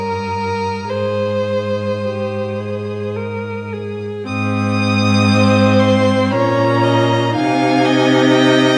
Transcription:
0, 0, Header, 1, 5, 480
1, 0, Start_track
1, 0, Key_signature, -4, "major"
1, 0, Tempo, 1121495
1, 384, Time_signature, 3, 2, 24, 8
1, 1826, Tempo, 1023891
1, 3266, Tempo, 991736
1, 3961, End_track
2, 0, Start_track
2, 0, Title_t, "Violin"
2, 0, Program_c, 0, 40
2, 0, Note_on_c, 0, 87, 44
2, 373, Note_off_c, 0, 87, 0
2, 387, Note_on_c, 0, 87, 44
2, 1721, Note_off_c, 0, 87, 0
2, 1825, Note_on_c, 0, 87, 115
2, 2544, Note_on_c, 0, 84, 105
2, 2551, Note_off_c, 0, 87, 0
2, 2790, Note_on_c, 0, 82, 107
2, 2797, Note_off_c, 0, 84, 0
2, 3268, Note_off_c, 0, 82, 0
2, 3272, Note_on_c, 0, 80, 111
2, 3745, Note_on_c, 0, 79, 97
2, 3752, Note_off_c, 0, 80, 0
2, 3961, Note_off_c, 0, 79, 0
2, 3961, End_track
3, 0, Start_track
3, 0, Title_t, "Violin"
3, 0, Program_c, 1, 40
3, 0, Note_on_c, 1, 70, 70
3, 383, Note_on_c, 1, 72, 63
3, 389, Note_off_c, 1, 70, 0
3, 1351, Note_off_c, 1, 72, 0
3, 2311, Note_on_c, 1, 72, 90
3, 2789, Note_on_c, 1, 73, 88
3, 2796, Note_off_c, 1, 72, 0
3, 3031, Note_on_c, 1, 75, 83
3, 3039, Note_off_c, 1, 73, 0
3, 3269, Note_off_c, 1, 75, 0
3, 3273, Note_on_c, 1, 77, 89
3, 3515, Note_on_c, 1, 75, 101
3, 3523, Note_off_c, 1, 77, 0
3, 3961, Note_off_c, 1, 75, 0
3, 3961, End_track
4, 0, Start_track
4, 0, Title_t, "Viola"
4, 0, Program_c, 2, 41
4, 0, Note_on_c, 2, 70, 49
4, 377, Note_off_c, 2, 70, 0
4, 380, Note_on_c, 2, 68, 43
4, 814, Note_off_c, 2, 68, 0
4, 872, Note_on_c, 2, 67, 48
4, 1114, Note_on_c, 2, 68, 47
4, 1121, Note_off_c, 2, 67, 0
4, 1353, Note_on_c, 2, 70, 56
4, 1359, Note_off_c, 2, 68, 0
4, 1595, Note_on_c, 2, 68, 49
4, 1601, Note_off_c, 2, 70, 0
4, 1826, Note_off_c, 2, 68, 0
4, 1828, Note_on_c, 2, 60, 81
4, 2788, Note_on_c, 2, 61, 90
4, 2795, Note_off_c, 2, 60, 0
4, 3264, Note_off_c, 2, 61, 0
4, 3267, Note_on_c, 2, 63, 82
4, 3961, Note_off_c, 2, 63, 0
4, 3961, End_track
5, 0, Start_track
5, 0, Title_t, "Cello"
5, 0, Program_c, 3, 42
5, 0, Note_on_c, 3, 43, 50
5, 375, Note_off_c, 3, 43, 0
5, 384, Note_on_c, 3, 44, 50
5, 1719, Note_off_c, 3, 44, 0
5, 1827, Note_on_c, 3, 44, 92
5, 2791, Note_on_c, 3, 46, 88
5, 2798, Note_off_c, 3, 44, 0
5, 3269, Note_on_c, 3, 48, 92
5, 3276, Note_off_c, 3, 46, 0
5, 3961, Note_off_c, 3, 48, 0
5, 3961, End_track
0, 0, End_of_file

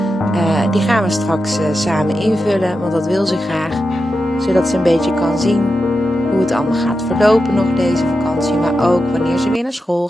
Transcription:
0, 0, Header, 1, 3, 480
1, 0, Start_track
1, 0, Key_signature, -3, "major"
1, 0, Tempo, 870827
1, 119, Time_signature, 4, 2, 24, 8
1, 2517, Tempo, 842697
1, 5358, End_track
2, 0, Start_track
2, 0, Title_t, "Cello"
2, 0, Program_c, 0, 42
2, 0, Note_on_c, 0, 55, 64
2, 116, Note_off_c, 0, 55, 0
2, 119, Note_on_c, 0, 55, 66
2, 598, Note_on_c, 0, 56, 49
2, 606, Note_off_c, 0, 55, 0
2, 1801, Note_off_c, 0, 56, 0
2, 2037, Note_on_c, 0, 60, 68
2, 2759, Note_on_c, 0, 62, 63
2, 2768, Note_off_c, 0, 60, 0
2, 2995, Note_off_c, 0, 62, 0
2, 2999, Note_on_c, 0, 60, 67
2, 3718, Note_on_c, 0, 58, 60
2, 3727, Note_off_c, 0, 60, 0
2, 3961, Note_on_c, 0, 60, 76
2, 3970, Note_off_c, 0, 58, 0
2, 4688, Note_on_c, 0, 62, 73
2, 4697, Note_off_c, 0, 60, 0
2, 4923, Note_on_c, 0, 60, 76
2, 4931, Note_off_c, 0, 62, 0
2, 5358, Note_off_c, 0, 60, 0
2, 5358, End_track
3, 0, Start_track
3, 0, Title_t, "Grand piano"
3, 0, Program_c, 1, 0
3, 0, Control_c, 1, 64, 127
3, 0, Note_on_c, 1, 53, 46
3, 0, Note_on_c, 1, 58, 37
3, 0, Note_on_c, 1, 62, 41
3, 112, Note_on_c, 1, 44, 47
3, 119, Note_off_c, 1, 58, 0
3, 130, Control_c, 1, 64, 0
3, 132, Note_off_c, 1, 53, 0
3, 132, Note_off_c, 1, 62, 0
3, 234, Control_c, 1, 64, 127
3, 360, Note_on_c, 1, 60, 31
3, 595, Note_on_c, 1, 63, 32
3, 747, Note_off_c, 1, 60, 0
3, 838, Note_on_c, 1, 60, 33
3, 983, Note_off_c, 1, 63, 0
3, 1059, Note_off_c, 1, 44, 0
3, 1078, Note_on_c, 1, 51, 34
3, 1225, Note_off_c, 1, 60, 0
3, 1321, Note_on_c, 1, 60, 31
3, 1465, Note_off_c, 1, 51, 0
3, 1562, Note_on_c, 1, 63, 30
3, 1707, Note_off_c, 1, 60, 0
3, 1809, Note_on_c, 1, 60, 30
3, 1947, Note_off_c, 1, 63, 0
3, 2041, Note_on_c, 1, 39, 43
3, 2046, Note_off_c, 1, 60, 0
3, 2053, Control_c, 1, 64, 0
3, 2140, Control_c, 1, 64, 127
3, 2274, Note_on_c, 1, 58, 35
3, 2511, Note_on_c, 1, 63, 37
3, 2659, Note_off_c, 1, 58, 0
3, 2754, Note_on_c, 1, 58, 34
3, 2901, Note_off_c, 1, 63, 0
3, 2975, Note_off_c, 1, 39, 0
3, 2995, Note_on_c, 1, 46, 39
3, 3141, Note_off_c, 1, 58, 0
3, 3235, Note_on_c, 1, 58, 38
3, 3381, Note_off_c, 1, 46, 0
3, 3479, Note_on_c, 1, 63, 36
3, 3622, Note_off_c, 1, 58, 0
3, 3714, Note_on_c, 1, 58, 36
3, 3865, Note_off_c, 1, 63, 0
3, 3967, Note_on_c, 1, 39, 46
3, 3973, Control_c, 1, 64, 0
3, 4055, Control_c, 1, 64, 127
3, 4105, Note_off_c, 1, 58, 0
3, 4206, Note_on_c, 1, 46, 37
3, 4444, Note_on_c, 1, 63, 39
3, 4589, Note_off_c, 1, 46, 0
3, 4683, Note_on_c, 1, 58, 37
3, 4827, Note_off_c, 1, 63, 0
3, 4902, Note_off_c, 1, 39, 0
3, 4922, Note_on_c, 1, 46, 44
3, 5065, Note_off_c, 1, 58, 0
3, 5159, Note_on_c, 1, 58, 42
3, 5302, Note_off_c, 1, 46, 0
3, 5358, Note_off_c, 1, 58, 0
3, 5358, End_track
0, 0, End_of_file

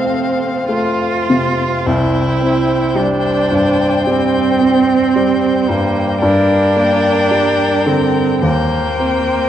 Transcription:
0, 0, Header, 1, 5, 480
1, 0, Start_track
1, 0, Tempo, 1295896
1, 255, Tempo, 1181102
1, 735, Time_signature, 4, 2, 24, 8
1, 735, Tempo, 1088929
1, 3135, Tempo, 1107011
1, 3615, Tempo, 1171875
1, 4050, End_track
2, 0, Start_track
2, 0, Title_t, "Violin"
2, 0, Program_c, 0, 40
2, 0, Note_on_c, 0, 77, 44
2, 720, Note_off_c, 0, 77, 0
2, 741, Note_on_c, 0, 79, 52
2, 2641, Note_off_c, 0, 79, 0
2, 2658, Note_on_c, 0, 79, 56
2, 3600, Note_off_c, 0, 79, 0
2, 3623, Note_on_c, 0, 79, 49
2, 4050, Note_off_c, 0, 79, 0
2, 4050, End_track
3, 0, Start_track
3, 0, Title_t, "Violin"
3, 0, Program_c, 1, 40
3, 0, Note_on_c, 1, 72, 41
3, 717, Note_off_c, 1, 72, 0
3, 729, Note_on_c, 1, 72, 52
3, 2635, Note_off_c, 1, 72, 0
3, 2651, Note_on_c, 1, 70, 58
3, 3597, Note_off_c, 1, 70, 0
3, 3616, Note_on_c, 1, 72, 56
3, 4050, Note_off_c, 1, 72, 0
3, 4050, End_track
4, 0, Start_track
4, 0, Title_t, "Cello"
4, 0, Program_c, 2, 42
4, 0, Note_on_c, 2, 60, 61
4, 253, Note_off_c, 2, 60, 0
4, 255, Note_on_c, 2, 65, 71
4, 733, Note_on_c, 2, 64, 75
4, 739, Note_off_c, 2, 65, 0
4, 1220, Note_on_c, 2, 62, 76
4, 1227, Note_off_c, 2, 64, 0
4, 1704, Note_off_c, 2, 62, 0
4, 1706, Note_on_c, 2, 60, 90
4, 2415, Note_on_c, 2, 58, 77
4, 2421, Note_off_c, 2, 60, 0
4, 2648, Note_off_c, 2, 58, 0
4, 2650, Note_on_c, 2, 62, 91
4, 3372, Note_on_c, 2, 60, 72
4, 3379, Note_off_c, 2, 62, 0
4, 3615, Note_on_c, 2, 58, 81
4, 3621, Note_off_c, 2, 60, 0
4, 4050, Note_off_c, 2, 58, 0
4, 4050, End_track
5, 0, Start_track
5, 0, Title_t, "Grand piano"
5, 0, Program_c, 3, 0
5, 0, Control_c, 3, 64, 127
5, 0, Note_on_c, 3, 48, 34
5, 0, Note_on_c, 3, 57, 38
5, 14, Note_on_c, 3, 60, 39
5, 161, Note_off_c, 3, 57, 0
5, 254, Note_on_c, 3, 57, 36
5, 405, Note_off_c, 3, 60, 0
5, 502, Note_off_c, 3, 48, 0
5, 502, Note_on_c, 3, 48, 38
5, 642, Note_off_c, 3, 57, 0
5, 734, Note_on_c, 3, 36, 53
5, 735, Note_off_c, 3, 48, 0
5, 741, Control_c, 3, 64, 0
5, 806, Control_c, 3, 64, 127
5, 975, Note_on_c, 3, 60, 41
5, 1213, Note_on_c, 3, 55, 41
5, 1365, Note_off_c, 3, 60, 0
5, 1459, Note_on_c, 3, 43, 39
5, 1606, Note_off_c, 3, 55, 0
5, 1688, Note_off_c, 3, 36, 0
5, 1703, Note_on_c, 3, 55, 43
5, 1848, Note_off_c, 3, 43, 0
5, 1942, Note_on_c, 3, 60, 48
5, 2087, Note_off_c, 3, 55, 0
5, 2183, Note_on_c, 3, 55, 46
5, 2324, Note_off_c, 3, 60, 0
5, 2419, Note_on_c, 3, 43, 46
5, 2561, Note_off_c, 3, 55, 0
5, 2646, Note_off_c, 3, 43, 0
5, 2653, Note_on_c, 3, 43, 57
5, 2662, Control_c, 3, 64, 0
5, 2730, Control_c, 3, 64, 127
5, 2892, Note_on_c, 3, 58, 40
5, 3132, Note_on_c, 3, 55, 42
5, 3279, Note_off_c, 3, 58, 0
5, 3373, Note_on_c, 3, 50, 42
5, 3517, Note_off_c, 3, 55, 0
5, 3598, Note_off_c, 3, 43, 0
5, 3612, Note_on_c, 3, 39, 53
5, 3615, Note_off_c, 3, 50, 0
5, 3624, Control_c, 3, 64, 0
5, 3695, Control_c, 3, 64, 127
5, 3849, Note_on_c, 3, 60, 42
5, 4050, Note_off_c, 3, 39, 0
5, 4050, Note_off_c, 3, 60, 0
5, 4050, End_track
0, 0, End_of_file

